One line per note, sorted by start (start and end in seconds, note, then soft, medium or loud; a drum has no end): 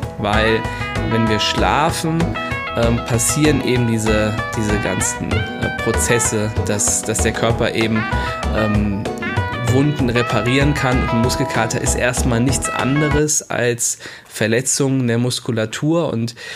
0.02 0.14 E1 medium
0.02 0.62 E2 loud
0.02 0.12 B4 loud
0.02 0.12 E5 loud
0.02 0.12 G#5 loud
0.02 cajon bass loud
0.17 0.29 E1 medium
0.17 0.27 B4 loud
0.17 0.28 E5 medium
0.17 0.28 G#5 loud
0.17 cajon slap soft
0.33 0.45 B1 medium
0.33 0.48 E3 medium
0.33 0.49 G#3 loud
0.33 0.49 B3 medium
0.33 0.48 E4 loud
0.33 0.49 G#4 loud
0.33 0.42 B4 medium
0.33 0.43 E5 medium
0.33 0.43 G#5 medium
0.33 cajon slap loud
0.48 0.65 B3 medium
0.48 0.64 E4 medium
0.48 0.58 B4 medium
0.48 0.79 B4 medium
0.48 0.58 E5 medium
0.48 0.59 G#5 medium
0.48 muted upright bass stroke medium
0.48 cajon slap soft
0.65 0.76 G#1 loud
0.65 1.24 B2 medium
0.65 0.74 B4 medium
0.65 0.74 E5 medium
0.65 0.75 G#5 medium
0.65 cajon bass loud
0.79 0.92 C#2 medium
0.79 0.97 G#4 medium
0.79 0.89 B4 medium
0.79 0.90 E5 medium
0.79 0.90 G#5 loud
0.79 cajon bass medium
0.95 1.07 G#1 medium
0.95 1.11 E3 loud
0.95 1.11 G#3 loud
0.95 1.12 B3 loud
0.95 1.10 E4 loud
0.95 1.12 F#4 medium
0.95 1.05 B4 loud
0.95 1.05 E5 loud
0.95 1.06 G#5 loud
0.95 cajon slap loud
1.10 1.27 B3 soft
1.10 1.26 E4 medium
1.10 2.02 E4 loud
1.10 1.20 B4 medium
1.10 1.21 F#5 medium
1.10 cajon slap soft
1.27 1.39 E1 loud
1.27 1.86 E2 medium
1.27 1.36 B4 medium
1.27 1.36 E5 medium
1.27 1.37 G#5 medium
1.27 cajon bass loud
1.42 1.54 E1 loud
1.42 1.52 B4 medium
1.42 1.52 E5 medium
1.42 1.53 B5 medium
1.42 cajon slap soft
1.57 1.70 B1 medium
1.57 1.87 E3 medium
1.57 1.88 G#3 loud
1.57 1.88 B3 loud
1.57 1.88 E4 medium
1.57 1.67 B4 loud
1.57 1.68 E5 medium
1.57 1.68 B5 loud
1.57 cajon slap loud
1.73 1.83 B4 medium
1.73 1.83 E5 medium
1.73 1.83 G#5 medium
1.73 muted upright bass stroke medium
1.73 cajon slap soft
1.89 2.01 G#1 loud
1.89 2.49 B2 medium
1.89 1.98 B4 medium
1.89 1.99 E5 medium
1.89 1.99 G#5 loud
1.89 cajon bass loud
2.04 2.16 C#2 medium
2.04 2.14 B4 loud
2.04 2.14 E5 medium
2.04 2.15 G#5 loud
2.04 cajon slap soft
2.19 2.32 G#1 medium
2.19 2.35 E3 medium
2.19 2.35 G#3 medium
2.19 2.36 B3 loud
2.19 2.34 E4 loud
2.19 2.30 B4 loud
2.19 2.30 E5 loud
2.19 2.30 F#5 loud
2.19 cajon slap loud
2.35 2.51 B3 soft
2.35 2.50 E4 medium
2.35 2.45 B4 medium
2.35 2.45 E5 medium
2.35 2.51 E5 loud
2.35 2.46 G#5 medium
2.35 muted upright bass stroke medium
2.35 cajon slap soft
2.51 2.63 E1 medium
2.51 3.11 E2 medium
2.51 2.61 B4 medium
2.51 2.67 C#5 loud
2.51 2.61 E5 medium
2.51 2.61 B5 medium
2.51 cajon bass loud
2.66 2.79 E1 medium
2.66 2.76 B4 medium
2.66 2.76 E5 medium
2.66 2.82 E5 medium
2.66 2.77 G#5 medium
2.66 cajon slap soft
2.81 2.94 B1 medium
2.81 2.98 E3 medium
2.81 2.98 G#3 medium
2.81 2.98 B3 medium
2.81 2.96 E4 medium
2.81 2.91 B4 medium
2.81 2.98 C#5 loud
2.81 2.92 G#5 medium
2.81 cajon slap loud
2.97 3.14 B3 soft
2.97 3.13 E4 medium
2.97 3.07 B4 medium
2.97 3.07 E5 medium
2.97 3.12 E5 loud
2.97 3.08 G#5 medium
2.97 muted upright bass stroke medium
3.12 3.26 G#1 medium
3.12 3.73 B2 medium
3.12 3.23 B4 medium
3.12 3.29 C#5 loud
3.12 3.23 E5 medium
3.12 3.24 G#5 medium
3.12 cajon bass loud
3.28 3.41 C#2 medium
3.28 3.38 B4 medium
3.28 3.45 E5 loud
3.28 3.39 E5 medium
3.28 3.39 G#5 medium
3.28 cajon bass medium
3.44 3.57 G#1 medium
3.44 3.59 E3 medium
3.44 3.60 G#3 medium
3.44 3.60 B3 loud
3.44 3.58 E4 medium
3.44 3.54 B4 loud
3.44 3.61 C#5 loud
3.44 3.54 E5 medium
3.44 3.55 G#5 loud
3.44 cajon slap loud
3.59 3.76 B3 medium
3.59 3.75 E4 medium
3.59 3.69 B4 medium
3.59 3.91 B4 loud
3.59 3.70 E5 medium
3.59 3.70 G#5 medium
3.59 muted upright bass stroke medium
3.59 cajon slap soft
3.75 3.88 E1 medium
3.75 4.35 E2 medium
3.75 3.85 B4 medium
3.75 3.85 E5 medium
3.75 3.86 G#5 loud
3.75 cajon bass loud
3.91 4.04 E1 medium
3.91 4.01 B4 medium
3.91 4.01 E5 medium
3.91 4.02 G#5 medium
3.91 cajon slap soft
4.06 4.19 B1 medium
4.06 4.21 E3 medium
4.06 4.22 G#3 medium
4.06 4.22 B3 loud
4.06 4.21 E4 medium
4.06 4.16 B4 medium
4.06 4.17 E5 medium
4.06 4.38 E5 loud
4.06 4.17 G#5 medium
4.06 cajon slap loud
4.21 4.38 B3 medium
4.21 4.37 E4 medium
4.21 4.32 B4 medium
4.21 4.32 E5 medium
4.21 4.32 G#5 medium
4.21 muted upright bass stroke medium
4.21 cajon slap soft
4.37 4.50 G#1 medium
4.37 4.97 B2 loud
4.37 4.47 B4 medium
4.37 4.54 D5 loud
4.37 4.48 E5 medium
4.37 4.48 G#5 medium
4.37 cajon bass loud
4.53 4.66 C#2 medium
4.53 4.63 B4 medium
4.53 4.69 B4 medium
4.53 4.63 E5 medium
4.53 4.63 G#5 loud
4.53 cajon bass medium
4.68 4.81 A#1 medium
4.68 4.84 E3 loud
4.68 4.84 G#3 medium
4.68 4.85 B3 medium
4.68 4.83 E4 loud
4.68 4.85 G4 loud
4.68 4.78 B4 loud
4.68 4.79 E5 loud
4.68 4.79 G#5 loud
4.68 cajon slap loud
4.84 5.01 B3 soft
4.84 5.00 E4 medium
4.84 4.94 B4 medium
4.84 5.00 B4 loud
4.84 4.94 E5 medium
4.84 4.94 G#5 medium
4.84 muted upright bass stroke medium
4.99 5.12 B1 medium
4.99 5.60 B2 medium
4.99 5.09 B4 medium
4.99 5.16 B4 loud
4.99 5.10 D#5 medium
4.99 5.10 F#5 loud
4.99 cajon bass loud
5.15 5.28 B1 loud
5.15 5.25 B4 medium
5.15 5.25 D#5 medium
5.15 5.26 F#5 medium
5.15 cajon slap soft
5.31 5.44 F#2 medium
5.31 5.47 D#3 medium
5.31 5.47 A3 loud
5.31 5.47 B3 loud
5.31 5.46 F#4 medium
5.31 5.41 B4 medium
5.31 5.41 D#5 medium
5.31 5.41 F#5 medium
5.31 5.62 G5 loud
5.31 cajon slap loud
5.47 5.63 B3 soft
5.47 5.62 F#4 medium
5.47 5.57 B4 medium
5.47 5.57 D#5 medium
5.47 5.57 F#5 medium
5.47 muted upright bass stroke medium
5.62 5.74 D#2 loud
5.62 6.22 F#2 medium
5.62 5.72 B4 medium
5.62 5.73 D#5 medium
5.62 5.78 G5 loud
5.62 5.73 G#5 medium
5.62 cajon bass loud
5.78 5.90 A1 medium
5.78 5.88 B4 medium
5.78 5.94 D5 loud
5.78 5.88 D#5 medium
5.78 5.88 F#5 medium
5.78 cajon bass medium
5.93 6.06 D#2 medium
5.93 6.09 D#3 loud
5.93 6.09 A3 medium
5.93 6.10 B3 loud
5.93 6.08 F#4 loud
5.93 6.03 B4 loud
5.93 6.09 B4 medium
5.93 6.04 D#5 loud
5.93 6.04 F#5 loud
5.93 cajon slap loud
6.09 6.25 B3 soft
6.09 6.24 F#4 medium
6.09 6.25 A4 loud
6.09 6.19 B4 medium
6.09 6.19 D#5 medium
6.09 6.19 G#5 medium
6.09 cajon slap soft
6.24 6.37 B1 loud
6.24 6.84 B2 medium
6.24 6.34 B4 medium
6.24 6.86 B4 loud
6.24 6.35 D#5 medium
6.24 6.35 F#5 medium
6.24 cajon bass loud
6.24 cajon slap medium
6.40 6.53 B1 medium
6.40 6.50 B4 medium
6.40 6.50 D#5 medium
6.40 6.51 F#5 medium
6.40 cajon slap soft
6.55 6.68 F#2 loud
6.55 6.71 D#3 medium
6.55 6.71 A3 medium
6.55 6.72 B3 medium
6.55 6.69 F#4 medium
6.55 6.65 B4 medium
6.55 6.66 D#5 medium
6.55 6.66 F#5 medium
6.55 cajon slap medium
6.71 6.87 B3 medium
6.71 6.86 F#4 medium
6.71 6.81 B4 medium
6.71 6.81 D#5 medium
6.71 6.82 A5 medium
6.71 muted upright bass stroke medium
6.71 cajon slap soft
6.86 6.99 D#2 medium
6.86 7.47 F#2 loud
6.86 6.96 B4 medium
6.86 6.97 D#5 medium
6.86 6.97 F#5 loud
6.86 cajon bass loud
6.86 cajon slap medium
7.02 7.15 A1 loud
7.02 7.12 B4 medium
7.02 7.12 D#5 medium
7.02 7.13 F#5 loud
7.02 cajon slap medium
7.18 7.30 D#2 medium
7.18 7.48 D#3 medium
7.18 7.49 A3 loud
7.18 7.49 B3 loud
7.18 7.49 F#4 loud
7.18 7.32 B4 loud
7.18 7.28 D#5 loud
7.18 7.28 F#5 loud
7.18 cajon slap loud
7.34 7.43 B4 loud
7.34 7.44 D#5 medium
7.34 7.44 F#5 loud
7.34 cajon slap loud
7.49 7.64 E1 medium
7.49 8.09 E2 medium
7.49 7.59 B4 loud
7.49 7.59 E5 medium
7.49 7.59 G#5 loud
7.49 cajon bass loud
7.65 7.75 B4 medium
7.65 7.75 E5 medium
7.65 7.76 F#5 medium
7.65 cajon slap soft
7.81 7.95 E1 medium
7.81 7.96 E3 medium
7.81 7.96 G#3 medium
7.81 7.97 B3 medium
7.81 7.95 E4 medium
7.81 7.90 B4 loud
7.81 7.91 E5 medium
7.81 7.91 F#5 loud
7.81 cajon slap loud
7.96 8.11 B1 medium
7.96 8.13 B3 medium
7.96 8.12 E4 medium
7.96 8.11 G4 loud
7.96 8.06 B4 medium
7.96 8.06 E5 medium
7.96 8.07 G#5 medium
7.96 cajon slap soft
8.11 8.26 B1 loud
8.11 8.71 B2 medium
8.11 8.27 B4 loud
8.11 8.21 B4 medium
8.11 8.22 E5 medium
8.11 8.22 G#5 loud
8.11 cajon bass loud
8.26 8.37 B4 medium
8.26 8.42 E5 medium
8.26 8.37 E5 medium
8.26 8.38 G#5 medium
8.26 muted upright bass stroke medium
8.26 cajon bass medium
8.42 8.57 C#2 medium
8.42 8.58 E3 loud
8.42 8.58 G#3 medium
8.42 8.59 B3 medium
8.42 8.58 E4 medium
8.42 8.53 B4 medium
8.42 8.57 D5 medium
8.42 8.53 E5 medium
8.42 8.54 B5 medium
8.42 cajon slap loud
8.58 8.75 B3 soft
8.58 8.74 E4 medium
8.58 8.68 B4 medium
8.58 8.74 D#5 loud
8.58 8.69 E5 medium
8.58 8.69 G#5 medium
8.58 cajon slap soft
8.74 8.89 B1 medium
8.74 9.34 B2 medium
8.74 8.84 B4 medium
8.74 8.85 D#5 medium
8.74 8.85 F#5 medium
8.74 cajon bass loud
8.90 9.00 B4 medium
8.90 9.00 D#5 medium
8.90 9.01 A5 loud
8.90 muted upright bass stroke medium
8.90 cajon slap soft
9.05 9.19 B1 medium
9.05 9.21 D#3 medium
9.05 9.21 A3 medium
9.05 9.21 B3 medium
9.05 9.19 F#4 loud
9.05 9.15 B4 medium
9.05 9.16 D#5 medium
9.05 9.16 F#5 loud
9.05 cajon slap loud
9.21 9.35 F#2 medium
9.21 9.37 B3 medium
9.21 9.36 F#4 medium
9.21 9.37 G4 medium
9.21 9.31 D#5 medium
9.21 9.31 F#5 medium
9.21 cajon slap soft
9.36 9.96 F#2 medium
9.36 9.51 F#2 medium
9.36 9.46 B4 medium
9.36 9.53 B4 loud
9.36 9.46 D#5 medium
9.36 9.47 F#5 loud
9.36 cajon bass loud
9.51 9.61 B4 medium
9.51 9.67 D5 medium
9.51 9.62 D#5 medium
9.51 9.62 F#5 medium
9.51 muted upright bass stroke medium
9.51 cajon bass medium
9.67 9.82 G#2 medium
9.67 9.83 D#3 medium
9.67 9.83 A3 medium
9.67 9.84 B3 loud
9.67 9.82 F#4 loud
9.67 9.77 B4 medium
9.67 9.84 D5 medium
9.67 9.78 D#5 medium
9.67 9.78 F#5 medium
9.67 cajon slap loud
9.83 10.00 B3 soft
9.83 9.99 F#4 medium
9.83 9.93 B4 medium
9.83 9.99 B4 loud
9.83 9.93 D#5 medium
9.83 9.93 F#5 medium
9.83 muted upright bass stroke medium
9.83 cajon slap soft
9.98 10.13 E1 medium
9.98 10.59 E2 medium
9.98 10.08 B4 medium
9.98 10.08 E5 medium
9.98 10.09 G#5 loud
9.98 cajon bass loud
10.14 10.24 B4 medium
10.14 10.24 E5 medium
10.14 10.46 E5 loud
10.14 10.25 G#5 medium
10.14 muted upright bass stroke medium
10.14 cajon slap soft
10.30 10.45 E1 loud
10.30 10.45 E3 loud
10.30 10.45 G#3 medium
10.30 10.46 B3 loud
10.30 10.44 E4 medium
10.30 10.40 B4 medium
10.30 10.40 E5 medium
10.30 10.40 G#5 medium
10.30 cajon slap loud
10.45 10.60 B1 medium
10.45 10.62 B3 soft
10.45 10.61 E4 medium
10.45 10.55 B4 medium
10.45 10.62 C#5 loud
10.45 10.55 E5 medium
10.45 10.56 G#5 medium
10.45 cajon slap soft
10.61 10.75 B1 medium
10.61 11.21 B2 medium
10.61 10.71 B4 loud
10.61 10.77 B4 loud
10.61 10.71 E5 medium
10.61 10.71 G#5 loud
10.61 cajon bass loud
10.77 10.92 G#4 medium
10.77 10.86 B4 medium
10.77 10.87 E5 medium
10.77 10.87 G#5 medium
10.77 muted upright bass stroke medium
10.77 cajon bass medium
10.91 11.07 C#2 medium
10.91 11.07 E3 medium
10.91 11.08 G#3 loud
10.91 11.08 B3 medium
10.91 11.07 E4 medium
10.91 11.08 G#4 medium
10.91 11.02 B4 medium
10.91 11.02 E5 medium
10.91 11.02 F#5 medium
10.91 cajon slap loud
11.08 11.24 B3 medium
11.08 11.23 E4 medium
11.08 11.69 E4 loud
11.08 11.18 B4 medium
11.08 11.18 E5 medium
11.08 11.18 G#5 medium
11.08 cajon slap soft
11.23 11.38 E1 medium
11.23 11.83 E2 medium
11.23 11.33 B4 medium
11.23 11.33 E5 medium
11.23 11.34 G#5 loud
11.23 cajon bass loud
11.39 11.49 B4 medium
11.39 11.49 E5 medium
11.39 11.49 G#5 medium
11.39 cajon slap soft
11.54 11.69 E1 medium
11.54 11.85 E3 medium
11.54 11.85 G#3 medium
11.54 11.86 B3 loud
11.54 11.86 E4 loud
11.54 11.64 B4 medium
11.54 11.65 E5 medium
11.54 11.65 F#5 loud
11.54 cajon slap loud
11.70 11.85 B1 medium
11.70 11.80 B4 medium
11.70 11.80 E5 medium
11.70 11.81 G#5 medium
11.70 cajon slap soft
11.86 12.00 B1 loud
11.86 12.46 B2 medium
11.86 11.96 B4 loud
11.86 11.96 E5 loud
11.86 11.97 G#5 loud
11.86 cajon bass loud
12.02 12.11 B4 medium
12.02 12.12 G#5 medium
12.02 muted upright bass stroke medium
12.02 cajon slap soft
12.17 12.31 C#2 loud
12.17 12.32 E3 medium
12.17 12.33 G#3 loud
12.17 12.33 B3 loud
12.17 12.32 E4 loud
12.17 12.27 B4 medium
12.17 12.27 E5 medium
12.17 12.28 G#5 loud
12.17 cajon slap loud
12.33 12.49 B3 soft
12.33 12.48 E4 medium
12.33 12.43 B4 loud
12.33 12.43 E5 medium
12.33 12.43 B5 loud
12.33 cajon slap soft
12.48 12.63 E1 loud
12.48 13.08 E2 medium
12.48 12.58 B4 loud
12.48 12.59 E5 loud
12.48 12.59 G#5 loud
12.48 cajon bass loud
12.63 12.73 B4 medium
12.63 12.74 E5 medium
12.63 12.95 E5 loud
12.63 12.74 G#5 medium
12.63 muted upright bass stroke medium
12.63 cajon slap soft
12.79 12.94 E1 medium
12.79 12.95 E3 medium
12.79 12.95 G#3 loud
12.79 12.95 B3 medium
12.79 12.94 E4 medium
12.79 12.89 B4 medium
12.79 12.89 E5 medium
12.79 12.90 G#5 medium
12.79 cajon slap loud
12.94 13.09 B1 medium
12.94 13.12 B3 medium
12.94 13.11 E4 medium
12.94 13.04 B4 medium
12.94 13.11 C#5 medium
12.94 13.05 E5 medium
12.94 13.05 G#5 medium
12.94 cajon slap soft
13.10 13.19 B1 loud
13.10 13.19 B2 medium
13.10 13.19 B4 medium
13.10 13.19 B4 loud
13.10 13.19 E5 medium
13.10 13.19 G#5 loud
13.10 cajon bass loud